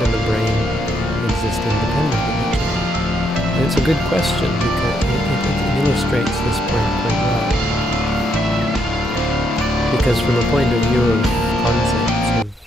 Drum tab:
CC |------|x-----|------|x-----|
RD |xxxxxx|-xxxxx|xxxxxx|-xxxxx|
SD |---o--|---o--|---o--|---o--|
BD |o--o--|o--o--|o-----|o--o--|

CC |------|
RD |xxxxxx|
SD |---o--|
BD |o--o--|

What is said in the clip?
and the brain exist independent of each other? And it's a good question because it, it, it illustrates this point quite well. Because from a point of view of concepts of,